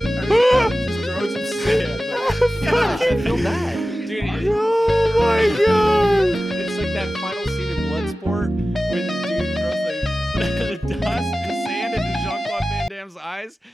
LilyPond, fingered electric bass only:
\new Staff \with { instrumentName = "Fingered electric bass" } { \clef bass \time 4/4 \key bes \minor \tempo 4 = 93 bes,,8 r16 des,16 bes,,16 f,8 r8. bes,,8 r8 aes,,8 | bes,,8 r16 des,16 bes,,16 f,8 r8. bes,,8 r8 aes,,8 | ees,8 r16 ges,16 ees,16 bes,,8 r8. ees,8 r8 des,8 | ees,8 r16 ges,16 ees,16 bes,,8 r8. ees,8 r8 des,8 |
bes,,8 r16 des,16 bes,,16 f,8 r8. bes,,8 r8 aes,,8 | }